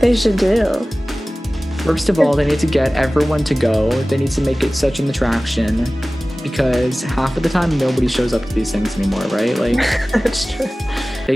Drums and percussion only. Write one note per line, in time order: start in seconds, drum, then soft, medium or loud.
0.03 kick loud
0.03 closed hi-hat medium
0.03 ride medium
0.12 tambourine soft
0.21 closed hi-hat medium
0.21 ride medium
0.21 tambourine medium
0.39 snare loud
0.39 closed hi-hat medium
0.39 ride medium
0.47 closed hi-hat soft
0.56 kick medium
0.56 closed hi-hat medium
0.56 ride medium
0.56 tambourine medium
0.65 snare soft
0.65 closed hi-hat soft
0.74 closed hi-hat medium
0.74 ride medium
0.83 ride soft
0.83 tambourine soft
0.91 kick loud
0.91 closed hi-hat medium
0.91 ride medium
0.91 tambourine medium
1.09 snare loud
1.09 closed hi-hat medium
1.09 ride medium
1.18 snare soft
1.18 tambourine soft
1.27 cross-stick soft
1.27 closed hi-hat medium
1.27 ride medium
1.27 tambourine medium
1.36 closed hi-hat soft
1.36 ride soft
1.44 kick loud
1.44 closed hi-hat medium
1.44 ride medium
1.53 snare medium
1.53 tambourine soft
1.62 closed hi-hat medium
1.62 ride medium
1.62 tambourine medium
1.71 cross-stick soft
1.71 snare soft
1.80 snare loud
1.80 closed hi-hat medium
1.80 ride medium
1.89 closed hi-hat soft
1.97 kick medium
1.97 snare soft
1.97 closed hi-hat medium
1.97 ride medium
1.97 tambourine medium
2.15 closed hi-hat medium
2.15 ride medium
2.24 tambourine soft
2.33 kick loud
2.33 closed hi-hat medium
2.33 ride medium
2.33 tambourine medium
2.42 cross-stick soft
2.42 snare soft
2.50 snare loud
2.50 closed hi-hat medium
2.50 ride medium
2.59 ride soft
2.59 tambourine soft
2.68 closed hi-hat medium
2.68 ride medium
2.68 tambourine medium
2.86 kick loud
2.86 closed hi-hat medium
2.86 ride medium
2.95 tambourine soft
3.03 closed hi-hat medium
3.03 ride medium
3.03 tambourine medium
3.21 snare loud
3.21 closed hi-hat medium
3.21 ride medium
3.30 closed hi-hat soft
3.39 kick medium
3.39 closed hi-hat medium
3.39 ride medium
3.39 tambourine medium
3.47 snare soft
3.47 closed hi-hat soft
3.56 closed hi-hat medium
3.56 ride medium
3.65 ride soft
3.65 tambourine soft
3.74 kick loud
3.74 closed hi-hat medium
3.74 ride medium
3.74 tambourine medium
3.91 snare loud
3.91 closed hi-hat medium
3.91 ride medium
4.00 snare soft
4.00 tambourine soft
4.09 cross-stick soft
4.09 closed hi-hat medium
4.09 ride medium
4.09 tambourine medium
4.18 closed hi-hat soft
4.18 ride soft
4.27 kick loud
4.27 closed hi-hat medium
4.27 ride medium
4.36 snare medium
4.36 tambourine soft
4.44 closed hi-hat medium
4.44 ride medium
4.44 tambourine medium
4.53 cross-stick soft
4.53 snare soft
4.62 snare loud
4.62 closed hi-hat medium
4.62 ride medium
4.71 closed hi-hat soft
4.80 kick medium
4.80 snare soft
4.80 closed hi-hat medium
4.80 ride medium
4.80 tambourine medium
4.97 closed hi-hat medium
4.97 ride medium
5.06 tambourine soft
5.15 kick loud
5.15 closed hi-hat medium
5.15 ride medium
5.15 tambourine medium
5.24 cross-stick soft
5.24 snare soft
5.33 snare loud
5.33 closed hi-hat medium
5.33 ride medium
5.42 ride soft
5.42 tambourine soft
5.50 closed hi-hat medium
5.50 ride medium
5.50 tambourine medium
5.68 kick loud
5.68 closed hi-hat medium
5.68 ride medium
5.77 tambourine soft
5.86 closed hi-hat medium
5.86 ride medium
5.86 tambourine medium
6.03 snare loud
6.03 closed hi-hat medium
6.03 ride medium
6.12 closed hi-hat soft
6.21 kick medium
6.21 closed hi-hat medium
6.21 ride medium
6.21 tambourine medium
6.30 snare soft
6.30 closed hi-hat soft
6.38 closed hi-hat medium
6.38 ride medium
6.47 ride soft
6.47 tambourine soft
6.56 kick loud
6.56 closed hi-hat medium
6.56 ride medium
6.56 tambourine medium
6.74 snare loud
6.74 closed hi-hat medium
6.74 ride medium
6.83 snare soft
6.83 tambourine soft
6.92 cross-stick soft
6.92 closed hi-hat medium
6.92 ride medium
6.92 tambourine medium
7.00 closed hi-hat soft
7.00 ride soft
7.09 kick loud
7.09 closed hi-hat medium
7.09 ride medium
7.18 snare medium
7.18 tambourine soft
7.27 closed hi-hat medium
7.27 ride medium
7.27 tambourine medium
7.36 cross-stick soft
7.36 snare soft
7.44 snare loud
7.44 closed hi-hat medium
7.44 ride medium
7.53 closed hi-hat soft
7.62 kick medium
7.62 snare loud
7.62 closed hi-hat medium
7.62 ride medium
7.62 tambourine medium
7.71 snare loud
7.71 ride medium
7.80 snare loud
7.80 closed hi-hat medium
7.80 ride medium
7.88 snare loud
7.88 ride medium
7.88 tambourine soft
7.97 kick loud
7.97 closed hi-hat medium
7.97 ride medium
7.97 tambourine medium
8.06 cross-stick soft
8.06 snare soft
8.15 snare loud
8.15 closed hi-hat medium
8.15 ride medium
8.24 ride soft
8.24 tambourine soft
8.32 closed hi-hat medium
8.32 ride medium
8.32 tambourine medium
8.50 kick loud
8.50 closed hi-hat medium
8.50 ride medium
8.59 tambourine soft
8.68 closed hi-hat medium
8.68 ride medium
8.68 tambourine medium
8.77 cross-stick soft
8.85 snare loud
8.85 closed hi-hat loud
8.85 ride medium
8.95 closed hi-hat soft
8.95 tambourine soft
9.03 kick medium
9.03 closed hi-hat medium
9.03 ride medium
9.03 tambourine medium
9.12 snare medium
9.12 closed hi-hat soft
9.12 ride medium
9.16 snare medium
9.16 ride medium
9.21 snare loud
9.21 closed hi-hat medium
9.21 ride medium
9.30 cross-stick soft
9.30 snare loud
9.30 ride medium
9.30 tambourine soft
9.39 snare loud
9.39 closed hi-hat medium
9.39 ride medium
9.39 tambourine medium
9.47 snare loud
9.47 ride medium
9.56 snare loud
9.56 closed hi-hat loud
9.56 ride soft
9.65 cross-stick soft
9.65 ride medium
9.65 tambourine soft
9.74 cross-stick soft
9.74 closed hi-hat medium
9.74 ride medium
9.74 tambourine medium
9.83 snare soft
9.83 closed hi-hat soft
9.91 kick loud
9.91 closed hi-hat medium
9.91 crash medium
9.91 ride medium
10.00 snare medium
10.00 tambourine soft
10.09 closed hi-hat medium
10.09 ride medium
10.09 tambourine medium
10.18 cross-stick soft
10.18 snare soft
10.27 snare loud
10.27 closed hi-hat loud
10.27 ride medium
10.36 closed hi-hat soft
10.44 kick medium
10.44 snare soft
10.44 closed hi-hat medium
10.44 ride medium
10.44 tambourine medium
10.62 closed hi-hat medium
10.62 ride medium
10.71 tambourine soft
10.80 kick loud
10.80 closed hi-hat medium
10.80 ride medium
10.80 tambourine medium
10.88 cross-stick medium
10.88 snare soft
10.97 snare loud
10.97 closed hi-hat medium
10.97 ride medium
11.06 ride soft
11.06 tambourine soft
11.15 closed hi-hat medium
11.15 ride medium
11.15 tambourine medium